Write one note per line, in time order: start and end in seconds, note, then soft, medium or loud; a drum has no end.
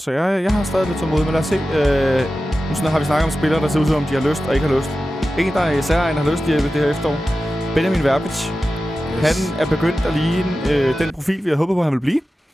0.48 0.75 F#1 medium
0.48 1.15 F#2 medium
0.48 1.15 C#3 medium
0.48 1.16 F#3 medium
0.48 1.17 A3 medium
0.48 1.17 C#4 medium
0.48 1.18 F#4 medium
0.48 kick loud
0.48 closed hi-hat medium
0.84 1.09 C#2 medium
0.84 closed hi-hat medium
1.16 1.42 F#1 medium
1.16 1.50 F#2 medium
1.16 1.50 C#3 medium
1.16 1.50 F#3 medium
1.16 1.51 A3 medium
1.16 1.52 C#4 medium
1.16 1.52 F#4 medium
1.16 kick loud
1.16 closed hi-hat medium
1.50 1.76 F#1 medium
1.50 1.83 F#2 medium
1.50 1.84 C#3 medium
1.50 1.84 F#3 medium
1.50 1.85 A3 medium
1.50 1.86 C#4 medium
1.50 1.85 F#4 medium
1.50 closed hi-hat medium
1.84 2.35 F#1 medium
1.84 2.51 F#2 medium
1.84 2.51 C#3 medium
1.84 2.52 F#3 medium
1.84 2.53 A3 medium
1.84 2.53 C#4 medium
1.84 2.53 F#4 medium
1.84 kick loud
1.84 closed hi-hat medium
2.19 closed hi-hat medium
2.52 2.78 F#1 medium
2.52 2.84 F#2 medium
2.52 2.84 C#3 medium
2.52 2.84 F#3 medium
2.52 2.86 A3 medium
2.52 2.86 C#4 medium
2.52 2.86 F#4 medium
2.52 kick loud
2.52 closed hi-hat medium
2.85 3.11 F#1 medium
2.85 3.18 F#2 medium
2.85 3.18 C#3 medium
2.85 3.19 F#3 medium
2.85 3.20 A3 medium
2.85 3.21 C#4 medium
2.85 3.21 F#4 medium
2.85 closed hi-hat medium
3.04 closed hi-hat medium
3.19 3.45 F#1 medium
3.19 3.86 F#2 medium
3.19 3.86 C#3 medium
3.19 3.87 F#3 medium
3.19 3.88 A3 medium
3.19 3.89 C#4 medium
3.19 3.88 F#4 medium
3.19 kick loud
3.19 closed hi-hat medium
3.54 3.79 C#2 medium
3.54 closed hi-hat medium
3.87 4.13 F#1 medium
3.87 4.20 F#2 medium
3.87 4.20 C#3 medium
3.87 4.21 F#3 medium
3.87 4.22 A3 medium
3.87 4.22 C#4 medium
3.87 4.22 F#4 medium
3.87 kick medium
3.87 snare medium
3.87 closed hi-hat medium
4.21 4.47 F#1 medium
4.21 4.53 F#2 medium
4.21 4.54 C#3 medium
4.21 4.54 F#3 medium
4.21 4.56 A3 medium
4.21 4.56 C#4 medium
4.21 4.55 F#4 medium
4.21 closed hi-hat medium
4.54 5.05 F#1 medium
4.54 5.22 F#2 medium
4.54 5.22 C#3 medium
4.54 5.23 F#3 loud
4.54 5.23 A3 medium
4.54 5.24 C#4 medium
4.54 5.23 F#4 medium
4.54 kick medium
4.54 closed hi-hat soft
4.89 closed hi-hat soft
5.22 5.48 F#1 medium
5.22 5.54 F#2 medium
5.22 5.55 C#3 medium
5.22 5.55 F#3 medium
5.22 5.57 A3 medium
5.22 5.57 C#4 medium
5.22 5.57 F#4 medium
5.22 kick medium
5.22 snare medium
5.22 closed hi-hat medium
5.56 5.82 G#1 medium
5.56 5.88 F#2 medium
5.56 5.89 C#3 medium
5.56 5.89 F#3 medium
5.56 5.90 A3 medium
5.56 5.91 C#4 medium
5.56 5.90 F#4 medium
5.56 closed hi-hat medium
5.74 closed hi-hat soft
5.90 6.16 A1 medium
5.90 6.58 A2 medium
5.90 6.58 E3 medium
5.90 6.58 A3 medium
5.90 6.59 C#4 medium
5.90 6.59 E4 loud
5.90 kick loud
5.90 closed hi-hat medium
6.25 6.50 E1 medium
6.25 closed hi-hat medium
6.58 6.84 A1 medium
6.58 6.91 A2 medium
6.58 6.92 E3 medium
6.58 6.92 A3 medium
6.58 6.93 C#4 medium
6.58 6.94 E4 medium
6.58 kick medium
6.58 snare loud
6.58 closed hi-hat medium
6.91 7.18 A1 medium
6.91 7.24 A2 medium
6.91 7.25 E3 medium
6.91 7.26 A3 medium
6.91 7.26 C#4 medium
6.91 7.26 E4 medium
6.91 closed hi-hat medium
7.25 7.77 A1 medium
7.25 7.92 A2 medium
7.25 7.93 E3 medium
7.25 7.94 A3 loud
7.25 7.95 C#4 medium
7.25 7.94 E4 loud
7.25 kick loud
7.25 closed hi-hat medium
7.61 closed hi-hat soft
7.93 8.20 A1 medium
7.93 8.27 A2 medium
7.93 8.27 E3 medium
7.93 8.28 A3 medium
7.93 8.29 C#4 medium
7.93 8.28 E4 medium
7.93 kick loud
7.93 snare medium
7.93 closed hi-hat medium
8.28 8.54 A1 medium
8.28 8.60 A2 medium
8.28 8.61 E3 medium
8.28 8.61 A3 medium
8.28 8.61 C#4 medium
8.28 8.62 E4 medium
8.28 closed hi-hat medium
8.45 closed hi-hat medium
8.62 8.87 A1 medium
8.62 9.28 A2 medium
8.62 9.29 E3 medium
8.62 9.29 A3 medium
8.62 9.29 C#4 medium
8.62 9.30 E4 medium
8.62 kick loud
8.62 closed hi-hat medium
8.96 9.21 E1 medium
8.96 closed hi-hat medium
9.29 9.55 A1 medium
9.29 9.62 A2 medium
9.29 9.62 E3 medium
9.29 9.63 A3 medium
9.29 9.63 C#4 medium
9.29 9.64 E4 medium
9.29 kick medium
9.29 snare loud
9.29 closed hi-hat medium
9.63 9.89 A1 medium
9.63 9.96 A2 medium
9.63 9.97 E3 medium
9.63 9.97 A3 medium
9.63 9.97 C#4 medium
9.63 9.97 E4 medium
9.63 closed hi-hat medium
9.97 10.48 A1 medium
9.97 10.63 A2 medium
9.97 10.64 E3 medium
9.97 10.64 A3 medium
9.97 10.64 C#4 loud
9.97 10.65 E4 loud
9.97 kick loud
9.97 closed hi-hat medium
10.32 closed hi-hat medium
10.64 10.90 A1 medium
10.64 10.97 A2 medium
10.64 10.97 E3 medium
10.64 10.98 A3 medium
10.64 10.98 C#4 medium
10.64 10.98 E4 medium
10.64 11.10 B4 medium
10.64 kick medium
10.64 snare loud
10.64 closed hi-hat medium
10.98 11.10 G#1 medium
10.98 11.10 A2 medium
10.98 11.10 E3 medium
10.98 11.10 A3 medium
10.98 11.10 C#4 medium
10.98 11.10 E4 medium
10.98 closed hi-hat medium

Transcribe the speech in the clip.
Så jeg, jeg har stadig lidt tålmodighed, men lad os se. Øh, nu har vi snakket om spillere, der ser ud som om, de har lyst og ikke har lyst. En, der især en har lyst i det her efterår. Benjamin Verbic. Yes. Han er begyndt at ligne øh, den profil, vi havde håbet på, han ville blive.